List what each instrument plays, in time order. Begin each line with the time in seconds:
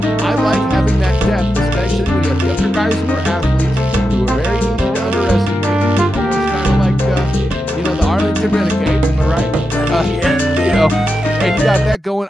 Already playing: upright bass A1
0.02 upright piano D#3 D#4 D#5, trombone A3, high bongo, high timbale, short guiro, maracas
0.19 trombone D4, high bongo, high conga, high timbale, long guiro, maracas
0.36 upright piano D#3 D#4 D#5, trombone C4, high bongo, high conga, maracas
0.53 upright piano A3 A4 C5, high bongo, high conga, high timbale, short guiro, maracas
0.70 upright bass C2, upright piano D#3 D#4 D#5, high bongo, high conga, high timbale, short guiro, maracas
0.87 high bongo, high conga, long guiro, maracas
1.04 upright piano A3 A4 C5, high bongo, high conga, high timbale, maracas
1.21 upright bass A#1, upright piano A3 A4 C5, high bongo, low bongo, high conga, high timbale, low timbale, short guiro, maracas
1.38 high conga, short guiro, maracas
1.55 upright piano D3 D4 D5, high bongo, high timbale, long guiro, maracas
1.72 upright piano F3 F4 A#4, high bongo, high conga, high timbale, maracas
1.89 high bongo, high conga, short guiro, maracas
2.06 upright bass F2, upright piano D3 D4 D5, high bongo, high timbale, short guiro, maracas
2.23 high bongo, high conga, high timbale, long guiro, maracas
2.40 upright piano F3 F4 A#4, high conga, high timbale, maracas
2.57 upright bass F2, high bongo, low bongo, high conga, short guiro, maracas
2.74 upright piano D#3 D#4 D#5, high bongo, high conga, high timbale, short guiro, maracas
2.91 high bongo, high timbale, long guiro, maracas
3.08 upright piano D#3 D#4 D#5, high bongo, high conga, maracas
3.25 upright piano A3 A4 C5, high bongo, high conga, high timbale, short guiro, maracas
3.42 upright bass C2, upright piano D#3 D#4 D#5, high bongo, high conga, high timbale, short guiro, maracas
3.59 high bongo, high conga, long guiro, maracas
3.76 upright piano A3 A4 C5, high bongo, high conga, high timbale, maracas
3.93 upright bass A#1, upright piano A3 A4 C5, high bongo, low bongo, high conga, high timbale, low timbale, short guiro, maracas
4.10 high conga, short guiro, maracas
4.28 upright piano C3 C4 C5, trombone C4, high bongo, high timbale, long guiro, maracas
4.44 upright piano F3 F4 A#4, trombone A#3, high bongo, high conga, high timbale, maracas
4.61 high bongo, high conga, short guiro, maracas
4.78 upright bass F2, upright piano C3 C4 C5, trombone G3, high bongo, high timbale, short guiro, maracas
4.95 trombone A3, high bongo, high conga, high timbale, long guiro, maracas
5.12 upright piano F3 F4 A#4, trombone A#3, high conga, high timbale, maracas
5.29 upright bass G2, high bongo, low bongo, high conga, low timbale, short guiro, maracas
5.46 upright piano A#2 A#3 A#4, high bongo, high conga, high timbale, short guiro, maracas
5.63 trombone D4, high bongo, high timbale, long guiro, maracas
5.80 upright piano A#2 A#3 A#4, high bongo, high conga, maracas
5.97 upright piano D3 D4 G4, trombone F4, high bongo, high conga, high timbale, short guiro, maracas
6.14 upright bass D2, upright piano A#2 A#3 A#4, trombone G4, high bongo, high conga, high timbale, short guiro, maracas
6.31 high bongo, high conga, long guiro, maracas
6.47 upright piano D3 D4 G4, high bongo, high conga, high timbale, maracas
6.65 upright bass C2, upright piano D3 D4 G4, high bongo, low bongo, high conga, high timbale, low timbale, short guiro, maracas
6.83 high conga, short guiro, maracas
6.99 upright piano C3 C4 C5, high bongo, high timbale, long guiro, maracas
7.16 upright piano D#3 D#4 G4, high bongo, high conga, high timbale, maracas
7.33 high bongo, high conga, short guiro, maracas
7.50 upright bass D#2, upright piano C3 C4 C5, high bongo, high timbale, short guiro, maracas
7.68 high bongo, high conga, high timbale, long guiro, maracas
7.84 upright piano D#3 D#4 G4, high conga, high timbale, maracas
8.01 upright bass F2, high bongo, low bongo, high conga, low timbale, short guiro, maracas
8.18 upright piano D#3 D#4 D#5, high bongo, high conga, high timbale, short guiro, maracas
8.35 high bongo, high conga, high timbale, long guiro, maracas
8.52 upright piano D#3 D#4 D#5, high bongo, high conga, maracas
8.70 upright piano A3 A4 C5, high bongo, high conga, high timbale, short guiro, maracas
8.80 high bongo
8.86 upright bass C2, upright piano D#3 D#4 D#5, low conga, high timbale, short guiro, maracas
9.03 low bongo, low conga, high timbale, long guiro, maracas
9.14 low bongo
9.20 upright piano A3 A4 C5, low conga, maracas
9.26 low bongo
9.37 upright bass A#1, upright piano A3 A4 C5, low bongo, low conga, low timbale, short guiro, maracas
9.49 low bongo
9.54 low conga, low timbale, short guiro, maracas
9.60 low bongo
9.70 upright piano D3 D4 D5, high bongo, high conga, high timbale, long guiro, maracas
9.87 upright piano F3 F4 A4, high conga, high timbale, maracas
10.05 high bongo, high conga, low timbale, short guiro, maracas
10.22 upright bass F2, upright piano D3 D4 D5, flute C#5, high conga, high timbale, short guiro, maracas
10.38 flute D5, high bongo, high conga, high timbale, long guiro, maracas
10.56 upright piano F3 F4 A4, flute D#5, high conga, high timbale, maracas
10.72 upright bass A1, flute F5, high bongo, low bongo, high conga, low timbale, short guiro, maracas
10.90 upright piano D#3 D#4 D#5, flute F#5, high conga, high timbale, short guiro, maracas
11.06 flute G5, high bongo, high timbale, long guiro, maracas
11.23 upright piano D#3 D#4 D#5, flute D#5, high bongo, high conga, maracas
11.40 upright piano A3 A4 C5, flute F5, high bongo, high conga, high timbale, low timbale, short guiro, maracas
11.57 upright bass C2, upright piano D#3 D#4 D#5, flute D5, high bongo, high conga, high timbale, short guiro, maracas
11.74 flute D#5, high bongo, high conga, high timbale, long guiro, maracas
11.91 upright piano A3 A4, flute D5, high conga